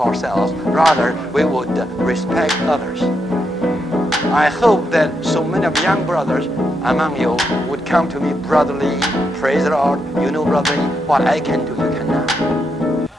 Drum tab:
CP |----x---|----x---|----x---|----x---|

CP |----x---|----x---|----x---|----x---|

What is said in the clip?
ourselves, rather we would uh, respect others. I hope that so many of young brothers among you would come to me brotherly, praise the Lord, you know brotherly, what I can do, you cannot.